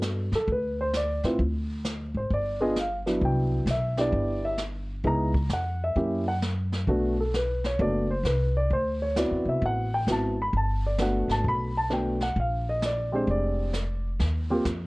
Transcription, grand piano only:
Already playing: B3 D4 F#4 A4
0.35 A4
0.52 B4
0.81 C5
0.97 D5
1.24 C4 E4 F4 B4
2.17 C5
2.34 D5
2.60 B3 D4 F4 G#4 D#5
2.79 F5
3.06 F#3 B3 D4 E4
3.25 G5
3.71 E5
3.98 B3 D4 E4 G4 D5
4.45 E5
5.04 B3 D#4 E4 G#4 A#5
5.53 F#5
5.84 E5
5.96 A#3 C#4 E4 G4
6.28 F#5
6.88 A3 B3 D4 F#4
7.20 A4
7.36 B4
7.66 C#5
7.79 A3 B3 D4 F#4 D5
8.11 C5
8.26 B4
8.57 D5
8.73 C5
9.02 C#5
9.17 B3 C4 E4 F#4 D5
9.49 E5
9.66 F#5
9.94 G5
10.08 B3 C4 E4 F#4
10.12 A5
10.42 B5
10.57 A5
10.87 D5
10.99 A3 B3 D4 F#4 F#5
11.32 A5
11.48 B5
11.77 A5
11.90 A3 B3 D4 F#4 G5
12.23 F#5
12.40 F5
12.69 D#5
12.86 D5
13.12 G#3 C4 D4 G4 C5
13.31 D5
14.50 A#3 C4 F4 G4

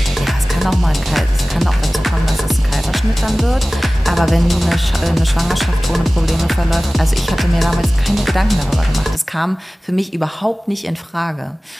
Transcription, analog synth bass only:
0.06 F#1
0.17 F#1
0.39 G#1
0.50 F#1
0.61 F#1
0.83 F#1
0.95 F#1
1.06 F#1
1.28 F#1
1.39 F#1
1.50 F#1
1.73 G#1
1.84 G#1
1.95 G#1
2.17 A#1
2.28 G#1
2.39 G#1
2.61 G#1
2.73 G#1
2.84 G#1
3.06 G#1
3.17 G#1
3.28 G#1
3.50 C#2
3.61 C#2
3.72 C#2
3.95 D#2
4.06 C#2
4.17 C#2
4.39 D#2
4.50 D#2
4.61 D#2
4.84 D#2
4.95 D#2
5.06 D#2
5.28 F#1
5.39 F#1
5.50 F#1
5.72 G#1
5.84 F#1
5.95 F#1
6.17 C#2
6.28 C#2
6.39 C#2
6.61 C#2
6.72 C#2
6.84 C#2
7.06 F#1
7.17 F#1
7.28 F#1
7.50 G#1
7.61 F#1
7.72 F#1
7.95 F#1
8.06 F#1
8.17 F#1
8.39 F#1
8.50 F#1
8.61 F#1
8.84 G#1
8.95 G#1
9.06 G#1

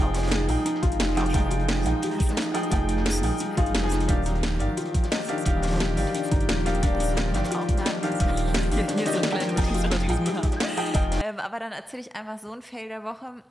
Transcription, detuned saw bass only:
Already playing: F1
0.49 A#1
0.83 G#1
1.00 F1
1.34 F1
1.86 A#1
2.72 F1
3.23 A#1
3.57 G#1
3.75 F1
4.09 D#1
4.60 G1
5.46 D#1
5.97 G1
6.32 G1
6.49 D#1
6.83 D#1
7.34 G1
8.20 D#1
8.72 G1
9.57 F1
10.09 A#1
10.95 F1

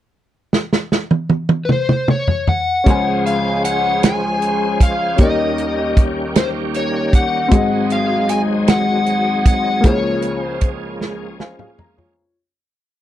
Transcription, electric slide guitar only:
1.65 B4
1.72 C5
2.11 C#5
2.49 F#5
3.26 F5
3.65 F#5
4.04 G#5
4.83 F5
5.21 D#5
6.38 C5
6.77 C#5
7.15 F#5
7.92 F5
8.30 G#5
8.69 F#5
9.47 F#5
9.85 C#5
10.41 C5

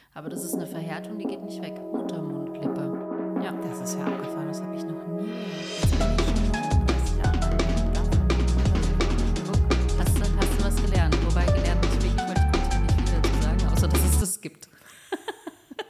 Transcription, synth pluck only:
6.01 E5
6.54 G#5
7.24 F#5
7.42 E5
11.48 D5
12.18 F#5
12.36 G5
12.71 G5

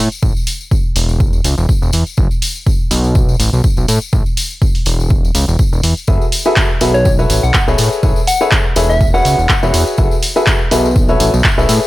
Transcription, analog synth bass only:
0.23 A1
0.96 E1
1.44 C#2
1.58 E1
1.82 E1
1.93 E2
2.18 F#1
2.91 B1
3.40 A1
3.53 B1
3.77 B1
3.88 A2
4.13 A1
4.86 E1
5.35 C#2
5.48 E1
5.72 E1
5.84 E2
6.08 F#1
6.81 B1
7.30 A1
7.43 B1
7.68 B1
7.79 A2
8.03 A1
8.76 E1
9.25 C#2
9.38 E1
9.63 E1
9.74 E2
9.98 F#1
10.71 B1
11.20 A1
11.33 B1
11.58 B1
11.69 A2

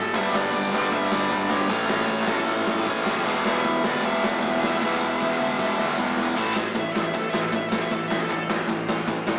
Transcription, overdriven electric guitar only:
0.13 G2 D3 G3 B3 D4
0.72 G2 D3 G3 B3 D4
1.29 G2 D3 G3 B3 D4
1.69 A2 E3 A3 C#4 E4
2.28 A2 E3 A3 C#4 E4
2.87 A2 E3 A3 C#4 E4
3.25 E3 G#3 B3 E4
3.83 E3 G#3 B3 E4
4.43 E3 G#3 B3 E4
4.81 E3 G#3 B3 E4
5.39 E3 G#3 B3 E4
5.99 E3 G#3 B3 E4
6.38 A2 E3 A3
6.56 A2 E3
6.75 A2 E3
6.95 A2 E3
7.15 A2 E3
7.34 A2 E3
7.54 A2 E3
7.73 A2 E3
7.92 A2 E3
8.11 A2 E3
8.31 A2 E3
8.49 A2 E3
8.67 A2 E3
8.88 A2 E3
9.08 A2 E3
9.27 A2 E3

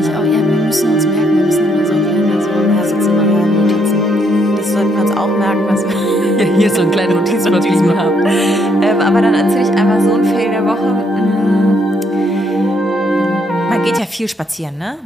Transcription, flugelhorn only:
4.94 D5
5.90 C5
6.87 A#4
7.32 A#4
8.28 G4
8.75 F4
12.54 C5
13.50 A#4

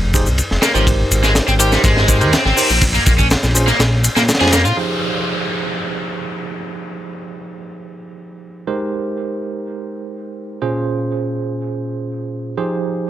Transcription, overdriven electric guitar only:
0.63 A#3
0.75 F3
1.24 G#3
1.48 C4
1.60 G4
1.72 G3
1.84 G#3
2.33 C4
2.45 C4
2.94 A#3
3.06 A#3
3.18 C#4
3.67 A#3
4.16 A#3
4.41 G#4
4.53 A#3
4.65 F4

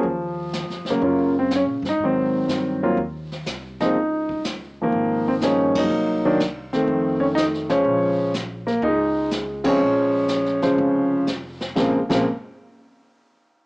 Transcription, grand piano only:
Already playing: F3
0.90 C#3 F#3 A#3
1.02 F#3 A#3 C#4 F4
1.39 C4
1.56 C#4
1.89 D#4
2.04 D#3 F#3 C4
2.83 F#3 A#3 C4 F4
3.81 F3 G#3 A#3 C4 D#4
4.81 D#3 F3 A#3
5.28 C4
5.42 F3 A#3 C#4 D#4 G#4
5.78 F#3 A#3 D#4
6.25 D#3 F#3 A#3 D4
6.73 D#3 A3 C4
7.20 C#4
7.35 D#4
7.69 C#3 F3 G#3 C#4 C5
8.67 A#3
8.83 G#3 D#4
9.64 C#3 F3 G#3 C4 C#4
9.69 F3
10.62 C#3 F3 G#3 C5
11.75 C#3 F3 G#3 A#3 C4
12.09 C#3 F3 G#3 A#3 C4

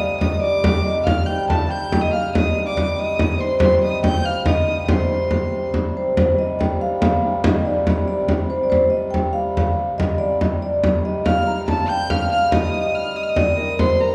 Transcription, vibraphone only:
Already playing: D5
0.19 D#5
0.39 D5
0.84 D#5
1.04 F5
1.26 G5
1.48 A5
1.69 G5
2.01 D#5
2.13 F5
2.33 D#5
2.66 D5
2.77 D5
2.98 D#5
3.38 C5
3.59 C5
3.83 D#5
4.03 G5
4.25 F5
4.46 D#5
4.89 C5
5.97 C5
6.19 C5
6.39 D#5
6.59 G5
6.81 F5
7.45 D#5
7.65 D5
7.87 D#5
8.08 D5
8.50 C5
8.63 D5
8.70 C5
8.90 D#5
9.11 G5
9.33 F5
9.98 D#5
10.18 D5
10.41 D#5
10.62 D5
11.05 D#5
11.26 F5
11.47 A#5
11.69 A5
11.90 G5
12.10 F5
12.33 F5
12.52 D#5
13.16 D#5
13.37 D5
13.57 A#4
13.79 C5
14.00 A#4

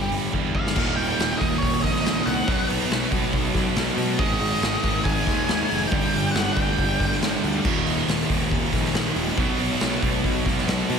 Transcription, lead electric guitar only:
0.56 F5
0.96 G5
1.38 D#5
1.58 C#5
1.83 D#5
2.26 F#5
4.19 D#5
5.04 G#5
5.87 G5
6.31 F#5
6.53 G5

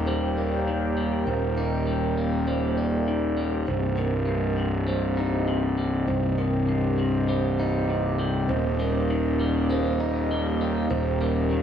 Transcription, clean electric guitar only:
Already playing: D#2 A#3 D#4
0.08 G3
0.38 A#3
0.67 D#3
0.97 G3
1.27 D#2
1.57 D#4
1.87 G3
2.18 A#3
2.48 G3
2.78 A#3
3.08 D#3
3.37 G3
3.67 C2
3.97 C3
4.27 G2
4.58 C3
4.88 G3
5.17 D#4
5.48 C3
5.78 G3
6.08 C2
6.38 C3
6.69 G2
6.98 C3
7.29 G3
7.59 D#4
7.90 C3
8.19 G3
8.49 D#2
8.80 G3
9.10 D#3
9.40 G3
9.70 A#3
10.00 D#4
10.31 G3
10.61 A#3
10.91 D#2
11.22 G3
11.51 D#3

